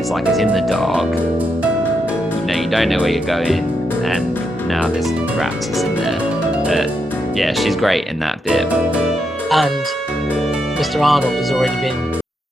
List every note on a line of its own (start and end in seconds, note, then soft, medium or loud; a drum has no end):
0.00 0.88 B1 loud
0.00 0.25 D3 medium
0.00 0.25 A3 medium
0.00 0.25 D4 medium
0.00 0.25 F#4 medium
0.00 0.23 C#5 medium
0.00 maracas soft
0.26 0.48 B2 medium
0.26 0.48 D3 medium
0.26 0.48 A3 medium
0.26 0.48 B3 medium
0.26 0.47 F#4 medium
0.26 0.90 E5 loud
0.26 cowbell loud
0.26 maracas medium
0.48 0.70 A3 soft
0.48 0.71 B3 soft
0.48 0.71 F#4 soft
0.48 maracas medium
0.71 0.93 B2 medium
0.71 0.93 D3 medium
0.71 0.94 A3 medium
0.71 0.94 B3 medium
0.71 0.94 F#4 medium
0.71 cowbell medium
0.71 maracas medium
0.94 1.59 E2 loud
0.94 1.17 A3 soft
0.94 1.17 B3 soft
0.94 1.17 F#4 soft
0.94 1.59 D5 medium
0.94 cowbell medium
0.94 maracas soft
1.17 muted nylon-string guitar stroke medium
1.17 cowbell medium
1.17 maracas medium
1.40 1.62 G#3 soft
1.40 1.62 B3 soft
1.40 1.62 E4 medium
1.40 maracas medium
1.62 2.71 A1 medium
1.62 2.07 B2 medium
1.62 2.08 D3 medium
1.62 2.08 G#3 medium
1.62 2.08 B3 medium
1.62 2.08 E4 medium
1.62 2.05 E5 medium
1.62 cowbell medium
1.62 maracas medium
1.85 cowbell medium
1.85 maracas soft
2.08 2.30 E3 medium
2.08 2.30 A3 medium
2.08 2.31 C#4 medium
2.08 2.30 E4 medium
2.08 2.73 G#5 medium
2.08 cowbell loud
2.08 maracas medium
2.31 2.53 A3 soft
2.31 2.54 C#4 soft
2.31 2.53 E4 medium
2.31 cowbell medium
2.31 maracas medium
2.53 2.76 E3 medium
2.53 2.76 A3 medium
2.53 2.77 C#4 medium
2.53 2.76 E4 medium
2.53 cowbell medium
2.53 maracas medium
2.76 3.15 D2 loud
2.76 2.99 A3 soft
2.76 3.00 C#4 soft
2.76 2.99 E4 medium
2.76 3.42 F#5 medium
2.76 cowbell medium
2.76 maracas soft
2.99 muted nylon-string guitar stroke medium
2.99 cowbell loud
2.99 maracas medium
3.22 3.44 A3 soft
3.22 3.45 D4 soft
3.22 3.44 F#4 medium
3.22 maracas medium
3.45 4.53 B1 medium
3.45 3.90 D3 medium
3.45 3.90 A3 medium
3.45 3.90 D4 medium
3.45 3.91 F#4 medium
3.45 cowbell medium
3.45 maracas medium
3.68 maracas soft
3.90 4.13 B2 medium
3.90 4.13 D3 medium
3.90 4.13 A3 medium
3.90 4.13 B3 medium
3.90 4.11 F#4 medium
3.90 cowbell loud
3.90 maracas medium
4.13 4.35 A3 soft
4.13 4.35 B3 soft
4.13 4.35 F#4 medium
4.13 maracas medium
4.35 4.58 B2 medium
4.35 4.58 D3 medium
4.35 4.59 A3 medium
4.35 4.58 B3 medium
4.35 4.57 F#4 medium
4.35 cowbell medium
4.35 maracas medium
4.58 5.24 E2 loud
4.58 4.82 A3 soft
4.58 4.81 B3 soft
4.58 4.81 F#4 medium
4.58 cowbell medium
4.58 maracas soft
4.82 muted nylon-string guitar stroke medium
4.82 cowbell medium
4.82 maracas medium
4.94 5.04 G#4 medium
5.05 5.27 G#3 soft
5.05 5.27 B3 soft
5.05 5.27 E4 medium
5.05 5.16 B4 loud
5.05 maracas medium
5.16 5.28 D5 medium
5.27 6.36 A1 medium
5.27 5.72 B2 medium
5.27 5.72 D3 medium
5.27 5.73 G#3 medium
5.27 5.73 B3 medium
5.27 5.73 E4 medium
5.27 5.39 C#5 medium
5.27 cowbell medium
5.27 maracas medium
5.40 5.51 B4 medium
5.51 5.62 A4 medium
5.51 cowbell medium
5.51 maracas soft
5.63 5.74 G#4 medium
5.73 5.95 E3 medium
5.73 5.95 A3 medium
5.73 5.96 C#4 medium
5.73 5.95 E4 medium
5.73 5.85 F#4 medium
5.73 cowbell loud
5.73 maracas medium
5.86 5.96 A4 medium
5.96 6.18 A3 soft
5.96 6.19 C#4 medium
5.96 6.18 E4 medium
5.96 6.04 C#5 medium
5.96 cowbell medium
5.96 maracas medium
6.05 6.12 E5 loud
6.12 6.19 D5 medium
6.19 6.41 E3 medium
6.19 6.41 A3 medium
6.19 6.42 C#4 medium
6.19 6.41 E4 medium
6.19 6.31 C#5 medium
6.19 cowbell medium
6.19 maracas medium
6.31 6.42 D5 medium
6.42 7.07 D2 loud
6.42 6.65 A3 soft
6.42 6.65 C#4 medium
6.42 6.64 E4 soft
6.42 6.53 E5 medium
6.42 cowbell medium
6.42 maracas soft
6.53 6.64 F5 medium
6.65 6.76 F#5 medium
6.65 muted nylon-string guitar stroke medium
6.65 cowbell loud
6.65 maracas medium
6.77 6.83 A5 loud
6.88 7.10 A3 soft
6.88 7.10 D4 medium
6.88 7.10 F#4 medium
6.88 maracas medium
7.10 7.53 B1 loud
7.10 7.55 D3 medium
7.10 7.56 A3 medium
7.10 7.55 D4 medium
7.10 7.56 F#4 medium
7.10 cowbell medium
7.10 maracas medium
7.33 maracas soft
7.56 7.74 B1 loud
7.56 7.71 A3 medium
7.56 7.71 B3 loud
7.56 7.71 D4 loud
7.56 7.71 A4 loud
7.56 7.71 B4 medium
7.56 7.71 D5 medium
7.56 cowbell loud
7.56 maracas loud
8.47 8.65 E2 loud
8.47 8.63 B3 medium
8.47 8.62 D4 loud
8.47 8.63 E4 loud
8.47 8.63 B4 medium
8.47 8.63 D5 medium
8.47 8.63 E5 medium
8.47 cowbell loud
8.47 maracas loud
8.70 8.88 E2 loud
8.70 8.85 B3 loud
8.70 8.85 D4 loud
8.70 8.85 E4 loud
8.70 8.86 B4 loud
8.70 8.86 D5 medium
8.70 8.85 E5 loud
8.70 cowbell medium
8.70 maracas loud
8.93 9.10 E2 loud
8.93 9.08 B3 loud
8.93 9.08 D4 loud
8.93 9.08 E4 loud
8.93 9.08 B4 loud
8.93 9.08 D5 loud
8.93 9.19 D5 medium
8.93 9.08 E5 medium
8.93 cowbell loud
8.93 maracas loud
9.18 10.33 C#5 loud
9.39 cowbell loud
9.39 maracas medium
9.62 10.07 C#5 medium
9.62 cowbell medium
9.62 maracas medium
9.85 cowbell medium
9.85 maracas medium
10.07 10.72 D2 loud
10.07 10.52 F#4 medium
10.07 cowbell medium
10.07 maracas soft
10.30 10.80 D5 loud
10.30 cowbell loud
10.30 maracas medium
10.53 10.75 A4 medium
10.53 maracas medium
10.75 11.84 B1 medium
10.75 11.20 F#4 medium
10.75 10.85 F#5 loud
10.75 cowbell medium
10.75 maracas medium
10.83 10.90 E5 loud
10.89 11.00 F#5 loud
10.99 12.21 F#5 loud
10.99 maracas soft
11.21 11.66 D4 medium
11.21 cowbell loud
11.21 maracas medium
11.67 11.89 F#4 medium
11.67 cowbell medium
11.67 maracas medium
11.90 12.21 E2 loud
11.90 12.21 D5 medium
11.90 cowbell medium
11.90 maracas soft
12.13 cowbell medium
12.13 maracas medium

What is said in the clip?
it's like it's in the dark. You know, you don't know where you're going, and now there's raptors in there. Uh, yeah, she's great in that bit. and Mr. Arnold has already been